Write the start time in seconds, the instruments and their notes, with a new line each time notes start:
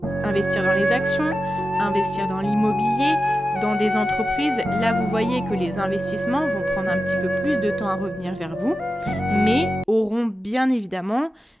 0.02 grand piano F#1 F#2, flute C#5
0.34 grand piano F#4
0.67 grand piano C#5
0.99 grand piano A4
1.30 grand piano C#5, flute A5
1.58 grand piano F#4
1.87 grand piano C#5
2.15 grand piano A4
2.43 grand piano C#3, flute G#5
2.71 grand piano F#4
2.99 grand piano C#5
3.27 grand piano A4
3.54 grand piano C#5, flute F#5
3.84 grand piano F#4
4.12 grand piano C#5
4.38 grand piano A4
4.65 grand piano F#1 F#2, flute F5
4.93 grand piano F4
5.01 flute F#5
5.13 flute G#5
5.21 grand piano C#5, flute A5
5.29 flute B5
5.36 flute A5
5.44 flute G#5
5.49 grand piano B4, flute F#5
5.59 flute F5
5.66 flute D5
5.75 flute C#5, grand piano C#5
6.05 grand piano F4
6.32 grand piano C#5
6.59 grand piano B4
6.87 grand piano F#2
7.16 grand piano F4
7.43 grand piano C#5
7.69 grand piano B4
7.98 grand piano C#5
8.25 grand piano F4
8.52 grand piano C#5, flute D5
8.80 grand piano B4, flute F5
9.06 grand piano F#1 F#2, flute F#5
9.13 flute E5
9.19 flute F#5
9.35 grand piano F#4
9.62 grand piano C#5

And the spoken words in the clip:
investir dans les actions, investir dans l'immobilier, dans des entreprises. Là, vous voyez que les investissements vont prendre un petit peu plus de temps à revenir vers vous, mais auront bien évidemment,